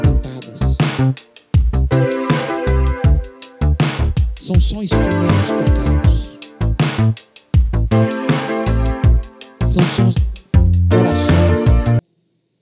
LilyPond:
<<
  \new Staff \with { instrumentName = "Electric grand piano" } { \time 4/4 \key a \minor \tempo 4 = 80 r2 r8 <c' e' g' b' c''>8. <c' e' g' b' c''>8. | r2 r8 <a d' e' g' c''>8. <a d' e' g' c''>8. | r2 r8 <a c' e' g' c''>8. <a c' e' g' c''>8. | r2 r8 <bes d' f' a' d''>8. <bes d' f' a' d''>8. | }
  \new Staff \with { instrumentName = "FM bass" } { \clef bass \time 4/4 \key a \minor c,16 r8 c,16 r16 c16 r8 c,16 c,16 c16 r8. c,16 r16 | d,16 r8 d,16 r16 d,,16 r4 a,,16 g,16 g,16 r8 d,16 | a,,16 r8 a,,16 r16 a,16 r8 a,,16 a,,16 a,16 r8. a,,16 r16 | bes,,16 r8 bes,,16 r16 bes,16 r8 f,8 bes,16 f,16 f,16 r16 bes,,16 bes,16 | }
  \new DrumStaff \with { instrumentName = "Drums" } \drummode { \time 4/4 <hh bd>16 hh16 hh16 hh16 <hh sn>16 hh16 hh16 hh16 <hh bd>16 hh16 hh16 hh16 <hh sn>16 hh16 hh16 hh16 | <hh bd>16 hh16 hh16 hh16 <hh sn>16 hh16 <hh bd>16 hh16 <hh bd>16 hh16 hh16 hh16 <hh sn>16 hh16 <hh bd>16 hh16 | <hh bd>16 hh16 hh16 hh16 <hh sn>16 hh16 hh16 hh16 <hh bd>16 hh16 hh16 hh16 <hh sn>16 hh16 hh16 hh16 | <hh bd>16 hh16 hh16 hh16 <hh sn>16 hh16 <hh bd>16 hh16 <hh bd>16 hh16 hh16 hh16 <hh sn>16 hh16 <hh bd>16 hh16 | }
>>